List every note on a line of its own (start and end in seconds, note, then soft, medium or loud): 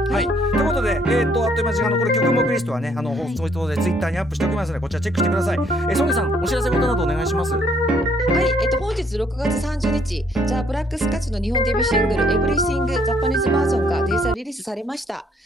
0.00 0.23 A#1 medium
0.00 0.17 G4 medium
0.18 0.30 F4 medium
0.28 1.01 F1 medium
0.28 0.55 G#4 medium
0.53 0.65 G#3 medium
0.53 0.66 C4 medium
0.53 0.66 D4 medium
0.53 0.67 G4 medium
0.70 1.04 F4 medium
1.05 1.79 D#2 medium
1.05 1.28 D#3 medium
1.05 1.28 G3 medium
1.05 1.29 C#4 medium
1.05 1.29 F4 medium
1.05 1.46 G4 medium
1.46 1.83 A#4 medium
1.81 2.42 A#2 medium
1.81 2.07 A#4 medium
2.09 2.57 C5 loud
2.22 2.44 D#3 soft
2.22 2.45 G3 soft
2.22 2.45 C#4 medium
2.22 2.45 F4 medium
2.45 2.59 B2 medium
2.59 3.19 A#2 medium
3.23 3.36 B2 medium
3.37 3.97 F2 medium
3.77 3.99 G#3 soft
3.77 4.00 C4 soft
3.77 4.00 D4 medium
4.00 4.14 F2 medium
4.14 4.88 D2 medium
4.40 4.53 G#3 medium
4.40 4.53 C4 medium
4.40 4.53 D4 medium
4.91 5.65 F2 medium
5.17 5.30 G#3 medium
5.17 5.30 C4 medium
5.17 5.30 D4 medium
5.17 5.55 F4 medium
5.58 5.64 D4 medium
5.69 6.43 D#2 medium
5.69 6.06 F4 medium
5.95 6.07 D#3 medium
5.95 6.08 G3 medium
5.95 6.08 C#4 medium
5.95 6.08 F4 medium
6.09 6.35 G4 medium
6.34 6.48 F4 medium
6.47 7.21 A#1 medium
6.47 6.67 G#4 medium
6.67 6.73 F#4 medium
6.72 6.85 D#3 medium
6.72 6.85 G3 medium
6.72 6.85 C#4 medium
6.72 6.85 F4 medium
6.72 6.88 G4 medium
6.88 7.27 F4 medium
7.25 7.99 D#2 medium
7.25 7.61 G4 medium
7.61 7.65 A4 medium
7.67 8.02 A#4 loud
7.88 8.01 D#3 medium
7.88 8.01 G3 medium
7.88 8.01 C#4 medium
7.88 8.02 F4 medium
8.03 8.77 A#1 medium
8.03 8.19 A#4 medium
8.20 8.28 B4 medium
8.28 8.40 D#3 medium
8.28 8.41 G3 medium
8.28 8.41 C#4 medium
8.28 8.41 F4 medium
8.28 8.78 C5 loud
8.79 9.54 A#1 medium
9.45 9.57 G#3 medium
9.45 9.57 C4 medium
9.45 9.57 D4 medium
9.58 10.32 F1 medium
9.84 9.96 G#3 medium
9.84 9.96 C4 medium
9.84 9.96 D4 medium
10.35 10.95 A#1 medium
10.35 10.58 G#3 medium
10.35 10.59 C4 medium
10.35 10.59 D4 medium
11.00 11.12 A1 medium
11.00 11.12 G#3 medium
11.00 11.13 C4 medium
11.00 11.13 D4 medium
11.13 11.87 F1 medium
11.55 11.73 C5 loud
11.74 11.79 G#4 medium
11.79 11.91 A#4 medium
11.90 12.64 F1 medium
11.90 12.13 F#3 soft
11.90 12.14 A#3 medium
11.90 12.14 E4 medium
11.90 12.14 G#4 medium
11.94 12.05 A4 medium
12.15 12.49 F3 soft
12.15 12.49 A3 soft
12.15 12.50 D#4 medium
12.15 12.50 G4 medium
12.15 12.53 G4 loud
12.57 12.95 F4 medium
12.67 13.41 C2 medium
12.96 13.30 A4 medium
13.34 14.06 G4 medium
13.45 14.18 D#2 medium
13.45 14.04 D#3 medium
13.45 14.04 G3 medium
13.45 14.04 C#4 medium
13.45 14.04 F4 medium
14.11 14.34 F4 loud
14.22 14.34 A#1 medium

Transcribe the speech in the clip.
ははい。い。ということで、えっと、あっという間にあの、これ曲目リストはね、あの、はい。放送でツイッターにアップしておきますので、こちらチェックしてください。え、ソニーさん、お知らせ事などお願いします。はい、えっと、本日6月30日、ザ・ブラックスカッチの日本デビューシングル、エブリシング・ジャパニーズバージョンがデジタルリリースされました。